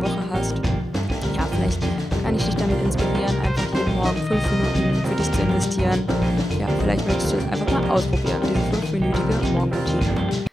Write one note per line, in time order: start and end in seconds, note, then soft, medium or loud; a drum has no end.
0.00 0.11 C4 medium
0.00 0.11 F4 medium
0.00 0.11 A#4 medium
0.00 claves medium
0.05 0.14 F3 medium
0.05 0.21 A#3 medium
0.05 0.21 D#4 medium
0.05 0.20 G4 medium
0.05 closed hi-hat medium
0.05 high conga soft
0.05 shekere medium
0.21 0.38 G3 medium
0.21 muted clean electric guitar stroke soft
0.21 closed hi-hat soft
0.33 0.57 A1 loud
0.33 0.63 G3 medium
0.33 0.50 A#3 medium
0.33 0.64 C4 medium
0.33 0.49 D#4 medium
0.33 0.64 F4 medium
0.33 0.48 G4 medium
0.33 0.64 A#4 medium
0.33 open hi-hat medium
0.33 shekere soft
0.49 0.58 D#3 medium
0.49 muted clean electric guitar stroke soft
0.49 closed hi-hat soft
0.63 0.76 G1 medium
0.63 0.80 F3 medium
0.63 0.81 F3 medium
0.63 0.80 A#3 medium
0.63 0.79 D4 medium
0.63 0.79 G4 medium
0.63 kick medium
0.63 closed hi-hat medium
0.63 high conga soft
0.63 low conga medium
0.63 claves medium
0.63 shekere medium
0.80 muted clean electric guitar stroke soft
0.93 1.06 G2 medium
0.93 muted clean electric guitar stroke soft
0.93 snare medium
0.93 closed hi-hat soft
0.93 high conga medium
0.93 shekere soft
1.09 1.21 A#3 soft
1.09 1.22 D4 soft
1.09 1.22 G4 soft
1.09 kick medium
1.09 snare medium
1.09 closed hi-hat soft
1.09 claves medium
1.22 1.36 D2 medium
1.22 1.71 G3 medium
1.22 1.40 G3 medium
1.22 1.72 C4 medium
1.22 1.72 F4 medium
1.22 1.73 A#4 medium
1.22 muted clean electric guitar stroke soft
1.22 snare soft
1.22 closed hi-hat medium
1.22 high conga soft
1.22 shekere medium
1.38 kick medium
1.38 snare medium
1.38 high conga medium
1.51 1.65 G1 medium
1.51 1.68 F3 medium
1.51 1.69 F3 medium
1.51 1.68 A#3 medium
1.51 1.67 G4 medium
1.51 snare soft
1.51 open hi-hat medium
1.51 high conga medium
1.51 claves medium
1.51 shekere soft
1.68 1.91 F2 medium
1.68 muted clean electric guitar stroke soft
1.68 kick medium
1.68 snare soft
1.68 closed hi-hat soft
1.81 1.91 D3 medium
1.81 1.98 F3 medium
1.81 1.97 A#3 medium
1.81 1.97 D4 medium
1.81 1.96 G4 medium
1.81 snare soft
1.81 closed hi-hat medium
1.81 high conga medium
1.81 claves medium
1.81 shekere medium
1.98 2.06 D3 medium
1.98 muted clean electric guitar stroke soft
1.98 snare soft
1.98 closed hi-hat soft
2.10 2.33 F1 medium
2.10 2.29 G3 medium
2.10 muted clean electric guitar stroke soft
2.10 kick medium
2.10 snare medium
2.10 closed hi-hat soft
2.10 high conga medium
2.10 shekere soft
2.25 2.46 G3 medium
2.25 2.46 C4 medium
2.25 2.47 F4 medium
2.25 2.47 A#4 medium
2.25 high conga medium
2.37 2.67 A#1 medium
2.37 2.56 F3 medium
2.37 2.55 A#3 medium
2.37 2.54 D4 medium
2.37 2.54 G4 medium
2.37 2.68 G5 medium
2.37 closed hi-hat medium
2.37 high conga loud
2.37 claves medium
2.37 shekere medium
2.41 2.50 F3 medium
2.45 high conga loud
2.56 2.73 G3 medium
2.56 muted clean electric guitar stroke soft
2.56 snare medium
2.56 closed hi-hat soft
2.56 high conga medium
2.65 2.85 F3 medium
2.65 2.84 A#3 medium
2.65 low conga medium
2.65 shekere soft
2.69 2.97 C2 medium
2.69 2.85 G3 medium
2.69 2.85 C4 medium
2.69 2.83 D4 medium
2.69 2.86 F4 medium
2.69 2.83 G4 medium
2.69 2.86 A#4 loud
2.69 2.98 C5 medium
2.69 kick medium
2.69 open hi-hat medium
2.85 2.94 D#3 medium
2.85 muted clean electric guitar stroke soft
2.85 closed hi-hat soft
2.85 low conga medium
2.94 3.15 F3 medium
2.94 3.14 A#3 medium
2.94 low conga medium
2.94 claves medium
2.94 shekere medium
2.99 3.27 G3 loud
2.99 3.27 C4 medium
2.99 3.14 D#4 loud
2.99 3.27 F4 loud
2.99 3.13 G4 medium
2.99 3.28 A#4 loud
2.99 kick loud
2.99 snare soft
2.99 closed hi-hat medium
2.99 high conga soft
3.14 3.26 A#3 medium
3.14 3.27 D#4 medium
3.14 3.27 G4 medium
3.14 closed hi-hat soft
3.14 high conga loud
3.27 3.51 C2 medium
3.27 3.45 G3 medium
3.27 3.45 A#4 medium
3.27 muted clean electric guitar stroke soft
3.27 closed hi-hat medium
3.27 shekere medium
3.44 3.57 C5 medium
3.44 muted clean electric guitar stroke soft
3.44 kick medium
3.44 claves medium
3.44 shekere soft
3.57 3.67 D#3 medium
3.57 4.00 G3 medium
3.57 4.00 C4 medium
3.57 4.00 F4 medium
3.57 3.65 A#4 loud
3.57 4.01 A#4 medium
3.57 snare soft
3.57 closed hi-hat medium
3.57 high conga soft
3.57 shekere medium
3.73 3.90 G3 medium
3.73 3.88 C5 loud
3.73 muted clean electric guitar stroke soft
3.73 snare medium
3.73 closed hi-hat soft
3.73 high conga loud
3.86 4.09 A#1 medium
3.86 4.03 A#3 medium
3.86 4.02 D#4 medium
3.86 4.04 G4 medium
3.86 kick medium
3.86 open hi-hat medium
3.86 low conga medium
3.86 claves medium
3.86 shekere soft
4.02 4.10 D#3 medium
4.02 4.11 D#5 loud
4.02 muted clean electric guitar stroke soft
4.02 snare medium
4.02 shekere medium
4.15 4.33 D#3 medium
4.15 5.01 D#5 loud
4.15 muted clean electric guitar stroke soft
4.15 closed hi-hat medium
4.15 high conga soft
4.15 claves medium
4.15 shekere medium
4.32 4.43 C2 medium
4.32 4.44 A#3 medium
4.32 4.44 D#4 medium
4.32 4.44 G4 medium
4.44 4.68 C2 loud
4.44 4.62 F3 medium
4.44 4.73 G3 medium
4.44 4.74 C4 medium
4.44 4.74 F4 medium
4.44 4.74 A#4 loud
4.44 muted clean electric guitar stroke soft
4.44 kick medium
4.44 snare soft
4.44 closed hi-hat soft
4.44 high conga loud
4.62 snare medium
4.62 shekere soft
4.74 4.98 C3 medium
4.74 4.83 F3 medium
4.74 4.91 A#3 medium
4.74 4.90 D#4 medium
4.74 4.89 G4 medium
4.74 kick medium
4.74 closed hi-hat medium
4.74 high conga medium
4.74 claves medium
4.74 shekere medium
4.90 5.07 D#3 medium
4.90 snare soft
4.90 closed hi-hat soft
5.04 5.34 G3 medium
5.04 5.34 C4 medium
5.04 5.34 F4 medium
5.04 5.89 A#4 medium
5.04 5.35 A#4 medium
5.04 muted clean electric guitar stroke soft
5.04 open hi-hat medium
5.04 low conga medium
5.04 shekere soft
5.19 5.30 D#2 medium
5.19 5.28 D#3 medium
5.19 5.34 D#4 soft
5.19 5.34 G4 medium
5.19 snare soft
5.19 closed hi-hat soft
5.19 shekere medium
5.32 5.46 G1 loud
5.32 5.50 F3 loud
5.32 5.49 F3 medium
5.32 5.49 A#3 medium
5.32 5.49 D4 medium
5.32 5.49 G4 medium
5.32 kick loud
5.32 snare soft
5.32 closed hi-hat medium
5.32 claves medium
5.32 shekere medium
5.49 5.60 G2 medium
5.49 5.62 F3 medium
5.49 5.62 A#3 medium
5.49 5.63 G4 medium
5.49 muted clean electric guitar stroke medium
5.49 closed hi-hat soft
5.49 high conga medium
5.62 5.80 G3 medium
5.62 muted clean electric guitar stroke soft
5.62 closed hi-hat medium
5.62 shekere medium
5.78 5.90 G2 loud
5.78 5.92 G3 medium
5.78 5.92 C4 medium
5.78 5.92 F4 medium
5.78 5.93 A#4 medium
5.78 muted clean electric guitar stroke soft
5.78 kick medium
5.78 closed hi-hat soft
5.78 low conga medium
5.78 claves medium
5.78 shekere soft
5.92 6.01 D3 medium
5.92 closed hi-hat medium
5.92 high conga soft
5.92 shekere loud
6.08 6.41 A#1 medium
6.08 6.25 F3 medium
6.08 6.28 G3 loud
6.08 6.28 C4 loud
6.08 6.28 F4 medium
6.08 6.29 A#4 loud
6.08 muted clean electric guitar stroke medium
6.08 snare medium
6.08 closed hi-hat soft
6.08 high conga loud
6.22 6.38 F3 medium
6.22 6.38 A#3 medium
6.22 6.37 D4 medium
6.22 6.37 G4 medium
6.22 kick medium
6.22 snare soft
6.22 open hi-hat medium
6.22 high conga medium
6.22 low conga medium
6.22 claves medium
6.22 shekere soft
6.37 6.45 D3 medium
6.37 muted clean electric guitar stroke soft
6.37 snare medium
6.37 shekere medium
6.50 6.63 F1 medium
6.50 6.67 D3 medium
6.50 6.58 F4 loud
6.50 6.59 A#4 loud
6.50 muted clean electric guitar stroke soft
6.50 closed hi-hat medium
6.50 claves medium
6.50 shekere medium
6.66 6.77 D2 medium
6.66 6.79 F3 medium
6.66 6.87 G3 medium
6.66 6.79 A#3 medium
6.66 6.87 C4 medium
6.66 6.80 D4 medium
6.66 6.87 F4 medium
6.66 6.79 G4 medium
6.66 6.88 A#4 loud
6.66 snare soft
6.66 closed hi-hat soft
6.79 7.02 A#1 loud
6.79 6.96 F3 medium
6.79 7.08 D#5 medium
6.79 muted clean electric guitar stroke medium
6.79 kick medium
6.79 closed hi-hat medium
6.79 high conga medium
6.97 snare medium
6.97 shekere soft
7.09 7.26 F3 medium
7.09 7.36 G3 loud
7.09 7.25 A#3 medium
7.09 7.36 C4 loud
7.09 7.25 D4 medium
7.09 7.37 F4 medium
7.09 7.24 G4 medium
7.09 7.37 A#4 loud
7.09 7.36 F5 medium
7.09 kick medium
7.09 closed hi-hat medium
7.09 high conga medium
7.09 claves medium
7.09 shekere medium
7.24 7.47 D2 medium
7.24 7.41 D3 medium
7.24 muted clean electric guitar stroke soft
7.24 snare soft
7.24 high conga medium
7.38 7.66 G5 medium
7.38 muted clean electric guitar stroke soft
7.38 closed hi-hat medium
7.38 low conga medium
7.38 shekere soft
7.54 7.62 D3 medium
7.54 7.67 A#3 medium
7.54 7.67 D4 medium
7.54 7.67 G4 medium
7.54 shekere medium
7.66 7.80 C2 loud
7.66 7.84 F3 loud
7.66 7.94 G3 loud
7.66 7.84 A#3 medium
7.66 7.94 C4 medium
7.66 7.83 D#4 medium
7.66 7.95 F4 loud
7.66 7.82 G4 loud
7.66 7.95 A#4 loud
7.66 kick loud
7.66 closed hi-hat medium
7.66 claves medium
7.66 shekere medium
7.83 7.96 A#3 medium
7.83 7.96 D#4 medium
7.83 7.96 G4 medium
7.83 closed hi-hat soft
7.83 high conga medium
7.96 8.18 C2 medium
7.96 8.13 G3 medium
7.96 snare soft
7.96 closed hi-hat medium
7.96 shekere medium
8.13 muted clean electric guitar stroke soft
8.13 kick medium
8.13 snare soft
8.13 claves medium
8.13 shekere soft
8.24 8.35 D#3 medium
8.24 8.67 G3 medium
8.24 8.67 C4 medium
8.24 8.68 F4 medium
8.24 8.68 A#4 loud
8.24 closed hi-hat medium
8.24 high conga soft
8.24 shekere loud
8.42 8.58 G3 medium
8.42 muted clean electric guitar stroke medium
8.42 snare medium
8.42 closed hi-hat soft
8.42 high conga medium
8.54 8.78 A#1 loud
8.54 8.71 A#3 medium
8.54 8.71 D#4 medium
8.54 8.71 G4 medium
8.54 kick medium
8.54 snare soft
8.54 open hi-hat medium
8.54 low conga medium
8.54 claves medium
8.54 shekere soft
8.71 8.78 D#3 medium
8.71 muted clean electric guitar stroke medium
8.71 snare medium
8.71 shekere medium
8.82 9.00 D#3 medium
8.82 muted clean electric guitar stroke soft
8.82 closed hi-hat medium
8.82 high conga soft
8.82 claves medium
8.82 shekere medium
9.00 9.10 C2 medium
9.00 9.13 A#3 medium
9.00 9.14 D#4 medium
9.00 9.14 G4 medium
9.12 9.36 C2 loud
9.12 9.29 F3 medium
9.12 9.40 G3 loud
9.12 9.41 C4 loud
9.12 9.41 F4 medium
9.12 9.42 A#4 loud
9.12 muted clean electric guitar stroke soft
9.12 kick medium
9.12 snare soft
9.12 closed hi-hat soft
9.12 high conga medium
9.30 snare medium
9.30 shekere soft
9.41 9.65 C3 medium
9.41 9.51 F3 medium
9.41 9.59 A#3 medium
9.41 9.59 D#4 medium
9.41 9.58 G4 medium
9.41 kick medium
9.41 closed hi-hat medium
9.41 high conga loud
9.41 claves medium
9.41 shekere medium
9.57 9.74 D#3 medium
9.57 muted clean electric guitar stroke soft
9.57 closed hi-hat soft
9.71 10.01 G3 loud
9.71 10.01 C4 loud
9.71 10.02 F4 loud
9.71 10.02 A#4 loud
9.71 muted clean electric guitar stroke soft
9.71 open hi-hat medium
9.71 low conga medium
9.71 shekere soft
9.86 9.97 D#2 medium
9.86 9.94 D#3 medium
9.86 10.02 D#4 medium
9.86 10.01 G4 medium
9.86 closed hi-hat soft
9.86 shekere medium
9.99 10.13 G1 loud
9.99 10.17 F3 medium
9.99 10.17 A#3 medium
9.99 10.17 D4 medium
9.99 10.16 G4 medium
9.99 muted clean electric guitar stroke medium
9.99 kick medium
9.99 snare soft
9.99 closed hi-hat medium
9.99 claves medium
9.99 shekere medium
10.16 10.27 G2 medium
10.16 10.30 F3 medium
10.16 10.30 A#3 medium
10.16 10.31 D4 medium
10.16 10.31 G4 medium
10.16 closed hi-hat soft
10.16 high conga loud
10.29 10.46 G3 medium
10.29 snare soft
10.29 closed hi-hat medium
10.29 shekere medium